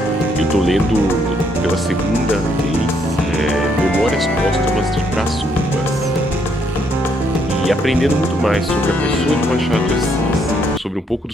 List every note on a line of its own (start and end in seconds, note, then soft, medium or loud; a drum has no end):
0.00 0.30 G#2 medium
0.00 0.36 C3 medium
0.00 0.37 C5 medium
0.05 0.30 D#3 medium
0.05 0.31 D#4 medium
0.05 0.31 F#4 medium
0.05 high bongo soft
0.05 high conga soft
0.05 maracas soft
0.20 high bongo medium
0.20 high conga medium
0.20 short guiro medium
0.20 maracas soft
0.35 0.63 D#2 medium
0.35 0.60 C3 medium
0.35 0.60 C4 medium
0.35 0.60 C5 medium
0.35 high conga soft
0.35 short guiro medium
0.35 maracas medium
0.50 high bongo medium
0.50 high conga soft
0.50 long guiro medium
0.50 maracas medium
0.65 0.79 C2 medium
0.65 0.89 D#3 medium
0.65 0.90 D#4 medium
0.65 0.90 F#4 medium
0.65 high bongo soft
0.65 high conga soft
0.65 maracas soft
0.80 1.49 A#1 medium
0.80 high bongo medium
0.80 low bongo medium
0.80 high conga medium
0.80 short guiro medium
0.80 maracas soft
0.95 1.08 A#2 medium
0.95 1.08 A#3 medium
0.95 1.08 A#4 medium
0.95 high bongo soft
0.95 high conga soft
0.95 short guiro medium
0.95 maracas medium
1.10 1.23 A#2 medium
1.10 1.23 A#3 medium
1.10 1.23 A#4 medium
1.10 high bongo medium
1.10 high conga soft
1.10 long guiro medium
1.10 maracas medium
1.25 1.50 A#2 medium
1.25 1.50 A#3 medium
1.25 1.50 A#4 medium
1.25 high conga soft
1.25 maracas soft
1.39 high bongo medium
1.39 high conga medium
1.39 short guiro medium
1.39 maracas soft
1.55 1.96 F2 medium
1.55 1.80 D3 medium
1.55 1.80 D4 medium
1.55 1.80 F4 medium
1.55 short guiro medium
1.55 maracas medium
1.69 high bongo medium
1.69 high conga soft
1.69 long guiro medium
1.69 maracas medium
1.85 2.09 D3 medium
1.85 2.09 D4 medium
1.85 2.10 F4 medium
1.85 high conga soft
1.85 maracas soft
1.99 2.68 A1 medium
1.99 high bongo medium
1.99 low bongo medium
1.99 high conga soft
1.99 short guiro medium
1.99 maracas soft
2.15 2.39 A2 medium
2.15 2.39 A3 medium
2.15 2.39 A4 medium
2.15 high conga soft
2.15 short guiro medium
2.15 maracas medium
2.29 high bongo medium
2.29 high conga soft
2.29 long guiro medium
2.29 maracas medium
2.44 2.69 C#3 medium
2.44 2.69 C#4 medium
2.44 2.69 E4 medium
2.44 high bongo soft
2.44 high conga soft
2.44 maracas soft
2.59 high bongo medium
2.59 high conga medium
2.59 short guiro medium
2.59 maracas soft
2.74 3.15 E2 medium
2.74 2.98 A2 medium
2.74 2.98 A3 medium
2.74 2.99 A4 medium
2.74 high conga soft
2.74 short guiro medium
2.74 maracas medium
2.89 high bongo medium
2.89 high conga soft
2.89 long guiro medium
2.89 maracas medium
3.03 3.28 C#3 medium
3.03 3.28 C#4 medium
3.03 3.28 E4 medium
3.03 high bongo soft
3.03 high conga soft
3.03 maracas soft
3.18 3.87 D2 medium
3.18 high bongo medium
3.18 low bongo medium
3.18 high conga medium
3.18 short guiro medium
3.18 maracas soft
3.33 3.45 A2 medium
3.33 3.46 A3 medium
3.33 3.46 A4 medium
3.33 high bongo soft
3.33 high conga soft
3.33 short guiro medium
3.33 maracas medium
3.48 3.60 A2 medium
3.48 3.80 D3 medium
3.48 3.61 A3 medium
3.48 3.61 A4 medium
3.48 3.79 D5 medium
3.48 high bongo medium
3.48 high conga soft
3.48 long guiro medium
3.48 maracas medium
3.63 3.88 A2 medium
3.63 3.88 A3 medium
3.63 3.88 A4 medium
3.63 high conga soft
3.63 maracas soft
3.78 4.10 F3 medium
3.78 4.09 F5 medium
3.78 high bongo medium
3.78 high conga medium
3.78 short guiro medium
3.78 maracas soft
3.93 4.34 D2 medium
3.93 4.17 C3 medium
3.93 4.18 C4 medium
3.93 4.18 D4 medium
3.93 short guiro medium
3.93 maracas medium
4.08 4.37 E3 medium
4.08 4.36 E5 medium
4.08 high bongo medium
4.08 high conga soft
4.08 long guiro medium
4.08 maracas medium
4.23 4.47 C3 medium
4.23 4.47 C4 medium
4.23 4.48 D4 medium
4.23 high conga soft
4.23 maracas soft
4.37 5.06 G#1 medium
4.37 4.54 G3 medium
4.37 4.53 G5 medium
4.37 high bongo medium
4.37 low bongo medium
4.37 high conga soft
4.37 short guiro medium
4.37 maracas soft
4.52 4.77 C3 medium
4.52 5.12 F#3 medium
4.52 4.77 C4 medium
4.52 4.77 C5 medium
4.52 5.12 F#5 medium
4.52 high conga soft
4.52 short guiro medium
4.52 maracas medium
4.67 high bongo medium
4.67 high conga soft
4.67 long guiro medium
4.67 maracas medium
4.82 5.07 D#3 medium
4.82 5.07 D#4 medium
4.82 5.07 F#4 medium
4.82 high bongo soft
4.82 high conga soft
4.82 maracas soft
4.97 high bongo medium
4.97 high conga medium
4.97 short guiro medium
4.97 maracas soft
5.12 5.39 D#2 medium
5.12 5.36 C3 medium
5.12 5.36 C4 medium
5.12 5.37 C5 medium
5.12 high conga soft
5.12 short guiro medium
5.12 maracas medium
5.26 high bongo medium
5.26 high conga soft
5.26 long guiro medium
5.26 maracas medium
5.41 5.55 D2 medium
5.41 5.66 D#3 medium
5.41 5.66 D#4 medium
5.41 5.66 F#4 medium
5.41 high bongo soft
5.41 high conga soft
5.41 maracas soft
5.56 6.25 C#2 medium
5.56 high bongo medium
5.56 low bongo medium
5.56 high conga medium
5.56 short guiro medium
5.56 maracas soft
5.71 5.84 C3 medium
5.71 5.84 C4 medium
5.71 5.84 C5 medium
5.71 high bongo soft
5.71 high conga soft
5.71 short guiro medium
5.71 maracas medium
5.86 5.98 C3 medium
5.86 5.99 C4 medium
5.86 5.99 C5 medium
5.86 high bongo medium
5.86 high conga soft
5.86 long guiro medium
5.86 maracas medium
6.01 6.26 C3 medium
6.01 6.26 C4 medium
6.01 6.26 C5 medium
6.01 high conga soft
6.01 maracas soft
6.16 high bongo medium
6.16 high conga medium
6.16 short guiro medium
6.16 maracas soft
6.30 6.72 G#1 medium
6.30 6.55 F3 medium
6.30 6.55 F4 medium
6.30 6.56 G#4 medium
6.30 short guiro medium
6.30 maracas medium
6.46 high bongo medium
6.46 high conga soft
6.46 long guiro medium
6.46 maracas medium
6.61 6.85 F3 medium
6.61 6.85 F4 medium
6.61 6.85 G#4 medium
6.61 high conga soft
6.61 maracas soft
6.76 7.44 C2 medium
6.76 high bongo medium
6.76 low bongo medium
6.76 high conga soft
6.76 short guiro medium
6.76 maracas soft
6.91 7.15 C3 medium
6.91 7.15 C4 medium
6.91 7.15 C5 medium
6.91 high conga soft
6.91 short guiro medium
6.91 maracas medium
7.05 high bongo medium
7.05 high conga soft
7.05 long guiro medium
7.05 maracas medium
7.20 7.45 E3 medium
7.20 7.45 E4 medium
7.20 7.45 G4 medium
7.20 high bongo soft
7.20 high conga soft
7.20 maracas soft
7.35 high bongo medium
7.35 high conga medium
7.35 short guiro medium
7.35 maracas soft
7.49 7.91 G2 medium
7.49 7.74 C3 medium
7.49 7.74 C4 medium
7.49 7.74 C5 medium
7.49 high conga soft
7.49 short guiro medium
7.49 maracas medium
7.64 high bongo medium
7.64 high conga soft
7.64 long guiro medium
7.64 maracas medium
7.79 8.04 E3 medium
7.79 8.04 E4 medium
7.79 8.04 G4 medium
7.79 high bongo medium
7.79 high conga soft
7.79 maracas soft
7.94 8.63 F2 medium
7.94 high conga medium
7.94 short guiro medium
7.94 maracas soft
8.09 8.22 C3 medium
8.09 8.22 C4 medium
8.09 8.22 C5 medium
8.09 low bongo medium
8.09 high conga soft
8.09 short guiro medium
8.09 maracas medium
8.23 8.37 C3 medium
8.23 8.36 C4 medium
8.23 8.37 C5 medium
8.23 high bongo medium
8.23 high conga soft
8.23 long guiro medium
8.23 maracas medium
8.39 8.63 E3 medium
8.39 8.64 E4 medium
8.39 8.64 F4 medium
8.39 high conga soft
8.39 maracas soft
8.53 high bongo medium
8.53 high conga medium
8.53 short guiro medium
8.53 maracas soft
8.68 9.10 C2 medium
8.68 8.93 C3 medium
8.68 8.86 F3 medium
8.68 8.93 C4 medium
8.68 8.93 C5 medium
8.68 short guiro medium
8.68 maracas medium
8.83 9.01 E3 medium
8.83 high bongo medium
8.83 high conga soft
8.83 maracas medium
8.99 9.17 D3 medium
8.99 9.23 E3 medium
8.99 9.23 E4 medium
8.99 9.23 F4 medium
8.99 high conga soft
8.99 maracas soft
9.13 9.82 E2 medium
9.13 9.29 C3 medium
9.13 high bongo medium
9.13 low bongo medium
9.13 high conga soft
9.13 short guiro medium
9.13 maracas soft
9.28 9.45 A#2 medium
9.28 9.53 B2 medium
9.28 9.53 B3 medium
9.28 9.53 B4 medium
9.28 high conga soft
9.28 short guiro medium
9.28 maracas medium
9.43 9.59 B2 medium
9.43 high bongo medium
9.43 high conga soft
9.43 long guiro medium
9.43 maracas medium
9.58 9.75 D2 soft
9.58 9.83 B2 medium
9.58 9.83 B3 medium
9.58 9.83 B4 medium
9.58 high bongo soft
9.58 high conga soft
9.58 maracas soft
9.73 9.88 F#2 medium
9.73 high bongo medium
9.73 high conga medium
9.73 short guiro medium
9.73 maracas soft
9.88 10.30 A1 medium
9.88 10.06 B2 medium
9.88 10.00 E3 medium
9.88 10.00 E4 medium
9.88 10.01 G4 medium
9.88 high conga soft
9.88 short guiro medium
9.88 maracas medium
10.03 10.19 C#3 medium
10.03 10.15 E3 medium
10.03 10.15 E4 medium
10.03 10.16 G4 medium
10.03 high bongo medium
10.03 high conga soft
10.03 long guiro medium
10.03 maracas medium
10.18 10.35 A#2 medium
10.18 10.42 E3 medium
10.18 10.43 E4 medium
10.18 10.43 G4 medium
10.18 high bongo soft
10.18 high conga soft
10.18 maracas soft
10.33 10.77 D2 medium
10.33 10.49 A2 medium
10.33 high bongo medium
10.33 low bongo medium
10.33 high conga medium
10.33 short guiro medium
10.33 maracas soft
10.48 10.65 G#2 medium
10.48 10.60 D3 medium
10.48 10.60 D4 medium
10.48 10.60 D5 medium
10.48 high bongo soft
10.48 high conga soft
10.48 short guiro medium
10.48 maracas medium
10.63 10.77 A2 medium
10.63 10.75 D3 medium
10.63 10.75 D4 medium
10.63 10.75 D5 medium
10.63 high bongo medium
10.63 high conga soft
10.63 long guiro medium
10.63 maracas medium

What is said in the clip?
Eu tô lendo pela segunda vez é, Memórias Póstumas de Brás Cubas. E aprendendo muito mais sobre a pessoa de Machado de Assis, sobre um pouco do